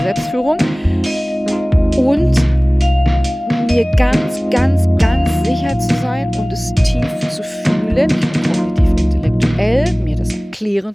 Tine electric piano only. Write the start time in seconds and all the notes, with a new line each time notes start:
Already playing: G#3 C4 D#4 F4
0.59 G#3 C4 D#4 F4
1.46 G#3 C4
1.51 D#4 F4
4.11 G#3 C4 D#4 F4
4.97 F#3 A#3
5.02 D#4 F4
7.65 F#3 A#3 D#4 F4
8.51 F#3 A#3
8.56 D#4 F4